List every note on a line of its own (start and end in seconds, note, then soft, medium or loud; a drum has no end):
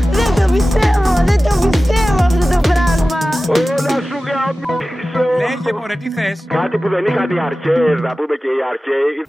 0.00 4.05 E3 medium
0.00 0.09 E3 loud
0.00 4.05 B3 medium
0.00 closed hi-hat medium
0.14 0.23 E1 medium
0.14 0.18 E3 medium
0.14 open hi-hat loud
0.26 0.35 E1 medium
0.26 closed hi-hat medium
0.37 0.43 D3 medium
0.37 kick loud
0.37 closed hi-hat medium
0.48 0.54 B3 medium
0.48 closed hi-hat medium
0.60 0.69 E1 medium
0.60 0.66 E3 loud
0.60 open hi-hat medium
0.71 0.80 E1 medium
0.71 0.75 E3 medium
0.71 closed hi-hat medium
0.83 kick loud
0.83 snare loud
0.83 closed hi-hat medium
0.94 1.00 D3 medium
0.94 closed hi-hat medium
1.05 1.14 E1 loud
1.05 1.11 B3 medium
1.05 open hi-hat loud
1.17 1.25 E1 medium
1.17 1.23 E3 loud
1.17 closed hi-hat medium
1.28 1.32 E3 medium
1.28 kick loud
1.28 closed hi-hat medium
1.39 closed hi-hat medium
1.51 1.60 E1 medium
1.51 1.57 D3 medium
1.51 open hi-hat loud
1.62 1.71 E1 medium
1.62 1.68 B3 medium
1.62 closed hi-hat medium
1.73 1.79 E3 loud
1.73 kick loud
1.73 snare loud
1.73 closed hi-hat medium
1.85 1.88 E3 medium
1.85 closed hi-hat medium
1.96 2.05 E1 medium
1.96 open hi-hat loud
2.08 2.16 E1 medium
2.08 2.13 D3 medium
2.08 closed hi-hat medium
2.19 2.25 B3 medium
2.19 kick loud
2.19 closed hi-hat medium
2.30 2.36 E3 loud
2.30 closed hi-hat medium
2.42 2.51 E1 medium
2.42 2.45 E3 medium
2.42 open hi-hat loud
2.53 2.62 E1 medium
2.53 closed hi-hat medium
2.64 2.70 D3 medium
2.64 kick loud
2.64 snare loud
2.64 closed hi-hat medium
2.76 2.82 B3 medium
2.76 snare soft
2.76 closed hi-hat medium
2.87 2.96 E1 loud
2.87 2.93 E3 loud
2.87 open hi-hat loud
2.98 3.07 E1 medium
2.98 3.02 E3 medium
2.98 closed hi-hat medium
3.10 closed hi-hat medium
3.21 3.27 D3 medium
3.21 closed hi-hat medium
3.33 3.38 B3 medium
3.33 open hi-hat loud
3.44 3.50 E3 loud
3.44 closed hi-hat medium
3.55 3.59 E3 medium
3.55 snare loud
3.55 closed hi-hat medium
3.67 closed hi-hat medium
3.78 3.84 D3 medium
3.78 open hi-hat loud
3.89 3.95 B3 medium
3.89 snare medium
3.89 closed hi-hat medium
4.01 4.04 E3 medium
4.01 closed hi-hat medium
4.12 closed hi-hat medium
4.24 4.29 D3 medium
4.35 4.41 B3 medium
4.35 closed hi-hat medium
4.46 4.52 E3 loud
4.46 closed hi-hat medium
4.58 4.61 E3 medium
4.58 closed hi-hat medium
4.69 4.76 E3 medium
4.69 4.76 B3 medium
4.69 4.76 B4 medium
4.80 4.86 D3 medium
4.80 closed hi-hat medium
4.92 4.98 B3 medium
4.92 closed hi-hat medium
5.03 5.09 E3 loud
5.03 closed hi-hat medium
5.14 5.18 E3 medium
5.14 5.21 E3 medium
5.14 5.21 B3 medium
5.14 5.21 B4 medium
5.26 closed hi-hat medium
5.37 5.43 D3 medium
5.37 closed hi-hat medium
5.48 5.54 B3 medium
5.48 closed hi-hat medium
5.60 5.66 E3 loud
5.71 5.75 E3 medium
5.71 closed hi-hat medium
5.83 closed hi-hat medium
5.94 6.00 D3 medium
5.94 closed hi-hat medium
6.05 6.11 B3 medium
6.17 6.23 E3 loud
6.17 closed hi-hat medium
6.28 6.32 E3 medium
6.28 closed hi-hat medium
6.39 closed hi-hat medium
6.51 6.57 D3 medium
6.51 6.62 E3 medium
6.51 6.62 B3 medium
6.51 6.62 B4 medium
6.62 6.68 B3 medium
6.62 closed hi-hat medium
6.73 6.79 E3 medium
6.73 closed hi-hat medium
6.85 6.88 E3 medium
6.85 closed hi-hat medium
7.08 7.13 D3 medium
7.08 7.19 E3 loud
7.08 7.19 B3 medium
7.08 7.19 B4 loud
7.08 closed hi-hat medium
7.19 7.25 B3 medium
7.19 closed hi-hat medium
7.30 7.36 E3 loud
7.30 closed hi-hat medium
7.42 7.45 E3 medium
7.53 closed hi-hat medium
7.64 7.70 D3 medium
7.64 closed hi-hat medium
7.76 7.82 B3 medium
7.76 closed hi-hat medium
7.87 7.93 E3 loud
7.98 8.02 E3 medium
7.98 closed hi-hat medium
8.10 closed hi-hat medium